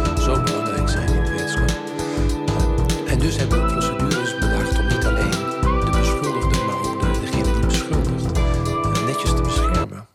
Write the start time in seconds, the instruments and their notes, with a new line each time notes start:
Already playing: string section D3 G#3 E4, tine electric piano D4 E4 G#4 B4 D5, analog synth lead E6
0.05 slap bass E2, tine electric piano D4 E4 F4 D5, snare, closed hi-hat
0.13 tine electric piano G#4, kick, closed hi-hat, tambourine
0.35 slap bass E1, closed hi-hat
0.47 analog synth lead E6, snare, closed hi-hat, tambourine
0.66 closed hi-hat
0.77 slap bass G#1, kick, closed hi-hat
0.89 analog synth lead G6
0.95 slap bass D#1, analog synth lead G#6, closed hi-hat
1.08 slap bass E1, tine electric piano D4 E4 G#4 A4, string section D4, kick, closed hi-hat, tambourine
1.16 tine electric piano B4
1.27 closed hi-hat
1.38 closed hi-hat, tambourine
1.57 slap bass E1, kick, closed hi-hat
1.68 snare, closed hi-hat, tambourine
1.87 closed hi-hat
1.99 tine electric piano D4 E4 G#4 B4, muted slap bass stroke, closed hi-hat, tambourine
2.17 slap bass G1, kick, closed hi-hat
2.29 closed hi-hat, tambourine
2.48 slap bass G#1, tine electric piano D4 E4 G#4 A#4, snare, closed hi-hat
2.55 tine electric piano B4
2.59 kick, closed hi-hat, tambourine
2.78 slap bass E1, kick, closed hi-hat
2.89 snare, closed hi-hat, tambourine
3.08 slap bass G#1, kick, closed hi-hat
3.20 slap bass G1, open hi-hat
3.38 slap bass G#1, snare, closed hi-hat
3.50 slap bass A1, string section C3 G4 B4, tine electric piano B3 E4 G4 B4, horn section C4 G4 B4, analog synth lead E6, kick, closed hi-hat, tambourine
3.57 tine electric piano C4
3.69 closed hi-hat
3.80 horn section C4 G4 B4, closed hi-hat, tambourine
3.99 slap bass C2, closed hi-hat
4.11 horn section C4 G4 B4, analog synth lead G6, snare, closed hi-hat, tambourine
4.30 closed hi-hat
4.41 slap bass A1, tine electric piano C4 E4 G4 B4, kick, closed hi-hat, tambourine
4.60 horn section C4 G4 B4, closed hi-hat
4.71 analog synth lead G6, muted slap bass stroke, kick, closed hi-hat, tambourine
4.90 slap bass A2, tine electric piano C4 E4 G4 A4, snare, closed hi-hat
4.98 horn section C4, tine electric piano B4
5.02 horn section G4 B4, analog synth lead F6, kick, closed hi-hat, tambourine
5.21 slap bass A1, closed hi-hat
5.32 analog synth lead E6, snare, closed hi-hat, tambourine
5.51 closed hi-hat
5.62 slap bass C2, horn section C4 G4 B4, kick, closed hi-hat
5.66 analog synth lead D6
5.82 slap bass G#1, closed hi-hat
5.93 slap bass A1, string section C4, tine electric piano C4 E4 G4 D5, horn section C4 G4 B4, kick, closed hi-hat, tambourine
6.12 closed hi-hat
6.24 horn section C4 G4 B4, analog synth lead C6, closed hi-hat, tambourine
6.42 slap bass G1, kick, closed hi-hat
6.54 horn section C4 G4 B4, snare, closed hi-hat, tambourine
6.72 closed hi-hat
6.84 tine electric piano C4 E4 G4 A4, muted slap bass stroke, closed hi-hat, tambourine
7.02 slap bass A1, horn section C4 G4 B4, kick, closed hi-hat
7.14 closed hi-hat, tambourine
7.33 slap bass C2, tine electric piano C4 E4 G4 A4, snare, closed hi-hat
7.41 horn section C4, tine electric piano B4, kick, closed hi-hat, tambourine
7.45 horn section G4 B4
7.63 slap bass A1, kick, closed hi-hat
7.74 snare, closed hi-hat, tambourine
7.93 slap bass D2, kick, closed hi-hat
8.05 slap bass E1, closed hi-hat
8.24 slap bass D#1, closed hi-hat
8.35 slap bass E1, string section D3 G#3 E4, tine electric piano D4 E4 G#4 B4, horn section E4 G#4 D5, analog synth lead D6, kick, closed hi-hat, tambourine
8.54 closed hi-hat
8.65 horn section E4 G#4 D5, closed hi-hat, tambourine
8.84 slap bass G#1, closed hi-hat
8.95 horn section E4 G#4 D5, snare, closed hi-hat, tambourine
9.14 closed hi-hat
9.26 slap bass E1, tine electric piano D4 E4 G#4 B4, kick, closed hi-hat, tambourine
9.44 horn section E4 G#4 D5, closed hi-hat
9.56 analog synth lead E6, kick, closed hi-hat, tambourine
9.74 slap bass E2, tine electric piano D4 E4 G#4 D5, snare, closed hi-hat